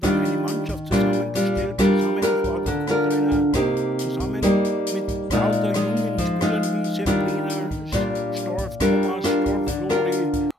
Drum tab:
HH |xxxxxxxx|xxxxxxxx|xxxxxxxx|xxxxxxxx|
SD |r---r---|r-r--r--|r---r---|r-r--r--|
BD |o--oo--o|o--oo--o|o--oo--o|o---o---|

HH |xxxxxxxx|xxxxxxxx|
SD |r---r---|r-r--r--|
BD |o--oo--o|o--oo--o|